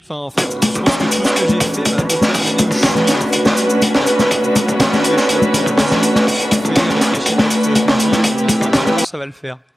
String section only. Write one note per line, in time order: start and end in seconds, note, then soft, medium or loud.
0.38 9.05 A3 medium
0.38 7.96 C#4 medium
0.38 7.96 D4 medium
0.38 7.96 F#4 medium
0.38 7.96 B4 medium
7.99 9.05 C4 medium
7.99 9.05 E4 medium
7.99 9.05 G4 medium
7.99 9.05 B4 medium